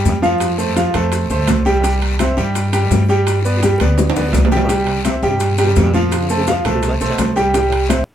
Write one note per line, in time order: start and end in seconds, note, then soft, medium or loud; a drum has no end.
0.00 0.16 G3 medium
0.00 0.16 G4 medium
0.00 0.17 G5 medium
0.05 0.89 F2 medium
0.05 high bongo soft
0.05 low bongo medium
0.05 high conga medium
0.05 short guiro medium
0.05 maracas medium
0.22 0.52 F3 medium
0.22 0.52 F4 medium
0.22 0.52 F5 loud
0.22 high bongo soft
0.22 high conga medium
0.22 short guiro medium
0.22 maracas soft
0.40 high bongo medium
0.40 high conga soft
0.40 high timbale medium
0.40 long guiro medium
0.40 maracas medium
0.58 0.73 A3 medium
0.58 0.73 A4 medium
0.58 0.74 C5 medium
0.58 high conga soft
0.58 maracas medium
0.76 0.91 F3 medium
0.76 0.91 F4 medium
0.76 0.92 F5 medium
0.76 high bongo medium
0.76 high conga medium
0.76 high timbale medium
0.76 short guiro medium
0.76 maracas medium
0.94 1.28 F2 loud
0.94 1.24 A3 medium
0.94 1.24 A4 medium
0.94 1.24 C5 medium
0.94 high bongo soft
0.94 high conga soft
0.94 low conga medium
0.94 high timbale medium
0.94 short guiro medium
0.94 maracas soft
1.12 high bongo medium
1.12 high conga soft
1.12 high timbale medium
1.12 long guiro medium
1.12 maracas medium
1.30 1.47 D2 medium
1.30 1.60 A3 medium
1.30 1.60 A4 medium
1.30 1.60 C5 medium
1.30 high bongo soft
1.30 high conga soft
1.30 maracas medium
1.48 2.31 C2 medium
1.48 high bongo soft
1.48 low bongo medium
1.48 high conga medium
1.48 high timbale loud
1.48 low timbale medium
1.48 short guiro medium
1.48 maracas medium
1.65 1.80 G3 medium
1.65 1.81 G4 medium
1.65 1.81 G5 medium
1.65 high bongo soft
1.65 high conga medium
1.65 short guiro medium
1.65 maracas soft
1.83 2.13 G3 medium
1.83 2.13 G4 medium
1.83 2.13 G5 medium
1.83 high bongo medium
1.83 high conga soft
1.83 high timbale medium
1.83 long guiro medium
1.83 maracas medium
2.02 high conga soft
2.02 high timbale medium
2.19 2.34 C4 medium
2.19 2.34 C5 medium
2.19 2.34 E5 medium
2.19 high bongo medium
2.19 high conga medium
2.19 high timbale loud
2.19 short guiro medium
2.19 maracas medium
2.37 2.87 G2 medium
2.37 2.66 G3 medium
2.37 2.67 G4 medium
2.37 2.67 G5 medium
2.37 high bongo soft
2.37 high conga soft
2.37 short guiro medium
2.37 maracas soft
2.54 high bongo medium
2.54 high conga soft
2.54 high timbale medium
2.54 long guiro medium
2.54 maracas medium
2.73 3.02 G3 medium
2.73 3.02 G4 medium
2.73 3.02 G5 medium
2.73 high bongo soft
2.73 high conga soft
2.73 high timbale medium
2.73 maracas medium
2.91 3.74 G2 medium
2.91 high bongo soft
2.91 low bongo medium
2.91 high conga medium
2.91 low timbale medium
2.91 short guiro medium
2.91 maracas medium
3.09 3.38 G3 medium
3.09 3.38 G4 loud
3.09 3.39 G5 medium
3.09 high bongo soft
3.09 short guiro medium
3.09 maracas soft
3.26 high bongo medium
3.26 high conga soft
3.26 high timbale medium
3.26 long guiro medium
3.26 maracas medium
3.45 3.59 B3 medium
3.45 3.59 B4 medium
3.45 3.60 D5 medium
3.45 high conga soft
3.45 maracas medium
3.62 3.77 G3 medium
3.62 3.77 G4 medium
3.62 3.77 G5 medium
3.62 high bongo medium
3.62 high conga medium
3.62 high timbale medium
3.62 short guiro medium
3.62 maracas medium
3.80 4.13 D2 loud
3.80 4.10 B3 medium
3.80 4.10 B4 medium
3.80 4.10 D5 medium
3.80 high bongo medium
3.80 high conga medium
3.80 high timbale medium
3.80 short guiro medium
3.80 maracas soft
3.98 high bongo medium
3.98 high conga medium
3.98 high timbale medium
3.98 long guiro medium
3.98 maracas medium
4.10 high timbale loud
4.15 4.32 D2 medium
4.15 4.45 B3 medium
4.15 4.46 B4 medium
4.15 4.46 D5 medium
4.15 low bongo loud
4.15 maracas medium
4.21 high timbale medium
4.33 5.17 C2 medium
4.33 low bongo medium
4.33 low conga medium
4.33 low timbale medium
4.33 short guiro medium
4.33 maracas medium
4.45 low timbale loud
4.51 4.66 G3 medium
4.51 4.66 G4 medium
4.51 4.66 G5 medium
4.51 low bongo loud
4.51 low conga medium
4.51 short guiro medium
4.51 maracas soft
4.57 low timbale loud
4.69 4.98 G3 medium
4.69 4.98 G4 medium
4.69 4.98 G5 medium
4.69 high bongo medium
4.69 high conga soft
4.69 high timbale medium
4.69 long guiro medium
4.69 maracas medium
4.87 high conga soft
4.87 high timbale medium
5.04 5.19 C4 medium
5.04 5.20 C5 medium
5.04 5.20 E5 medium
5.04 high bongo medium
5.04 high conga medium
5.04 high timbale medium
5.04 short guiro medium
5.04 maracas medium
5.22 5.72 G2 medium
5.22 5.52 G3 medium
5.22 5.52 G4 medium
5.22 5.52 G5 medium
5.22 high bongo soft
5.22 high conga soft
5.22 short guiro medium
5.22 maracas soft
5.40 high bongo medium
5.40 high conga soft
5.40 high timbale medium
5.40 long guiro medium
5.40 maracas medium
5.58 5.87 G3 medium
5.58 5.88 G4 medium
5.58 5.88 G5 medium
5.58 high bongo soft
5.58 high conga soft
5.58 high timbale medium
5.58 maracas medium
5.76 6.60 F2 medium
5.76 high bongo soft
5.76 low bongo medium
5.76 high conga medium
5.76 low timbale medium
5.76 short guiro medium
5.76 maracas medium
5.94 6.23 F3 medium
5.94 6.23 F4 medium
5.94 6.24 F5 medium
5.94 high bongo soft
5.94 high conga medium
5.94 short guiro medium
5.94 maracas soft
6.11 high bongo medium
6.11 high conga soft
6.11 high timbale medium
6.11 long guiro medium
6.11 maracas medium
6.29 6.44 A3 medium
6.29 6.45 A4 medium
6.29 6.45 C5 medium
6.29 high conga soft
6.29 maracas medium
6.47 6.62 F3 medium
6.47 6.62 F4 medium
6.47 6.62 F5 medium
6.47 high bongo medium
6.47 high conga medium
6.47 high timbale medium
6.47 short guiro medium
6.47 maracas medium
6.65 6.98 C2 medium
6.65 6.95 A3 medium
6.65 6.95 A4 medium
6.65 6.95 C5 medium
6.65 high bongo soft
6.65 high conga soft
6.65 low conga medium
6.65 high timbale medium
6.65 short guiro medium
6.65 maracas soft
6.83 high bongo medium
6.83 high conga soft
6.83 high timbale medium
6.83 long guiro medium
6.83 maracas medium
7.01 7.17 B1 medium
7.01 7.30 A3 medium
7.01 7.30 A4 medium
7.01 7.30 C5 medium
7.01 high bongo soft
7.01 high conga soft
7.01 maracas medium
7.18 8.02 C2 medium
7.18 high bongo soft
7.18 low bongo medium
7.18 high conga medium
7.18 high timbale loud
7.18 low timbale medium
7.18 short guiro medium
7.18 maracas medium
7.36 7.51 G3 medium
7.36 7.51 G4 medium
7.36 7.51 G5 medium
7.36 high bongo soft
7.36 short guiro medium
7.36 maracas soft
7.54 7.83 G3 medium
7.54 7.83 G4 medium
7.54 7.84 G5 medium
7.54 high bongo medium
7.54 high conga soft
7.54 high timbale medium
7.54 long guiro medium
7.54 maracas medium
7.72 high conga soft
7.72 high timbale medium
7.89 8.04 C4 medium
7.89 8.04 C5 medium
7.89 8.04 E5 medium
7.89 high bongo medium
7.89 high conga medium
7.89 high timbale medium
7.89 short guiro medium
7.89 maracas medium